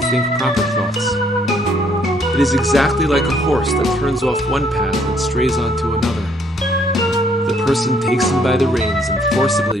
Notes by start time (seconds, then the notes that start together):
0.01 B2 E5, kick, ride
0.39 D5, ride
0.56 A2, kick, snare, hi-hat pedal, ride
0.94 B4, ride
1.11 G#2, kick
1.48 G#4, snare, ride
1.65 F#2 E3 G#3 D4 F#4, hi-hat pedal
2.03 F#4, snare
2.20 E2 B4, kick, ride
2.59 G#4
2.75 C#2, kick, snare, hi-hat pedal, ride
3.12 E3 G#3 D4 F#4 B4
3.29 D2 G#4, kick, ride
3.66 E3 G#3 D4 F#4
3.81 A1 F4 F#4, kick, hi-hat pedal, ride
3.85 snare
4.22 A1 A4
4.38 B1, kick, ride
4.93 C#2 D#3 A3 C#4, kick, snare, hi-hat pedal, ride
5.49 D#2, kick, ride
6.03 E2, kick, snare, hi-hat pedal, ride
6.40 ride
6.57 F#2 C#5, kick, ride
6.95 A#4, snare, ride
7.12 G#2, hi-hat pedal
7.49 A4, ride
7.67 A#2, kick, ride
8.08 F#4
8.21 F#2 F#3 A#3 E4 G#4, kick, snare, hi-hat pedal, ride
8.60 E4, ride
8.77 E2 E5, kick, ride
8.94 D2
9.13 B1 D5
9.31 G#2, kick, snare, hi-hat pedal, ride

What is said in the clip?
think proper thoughts. It is exactly like a horse that turns off one path and strays onto another. The person takes him by the reins and forcibly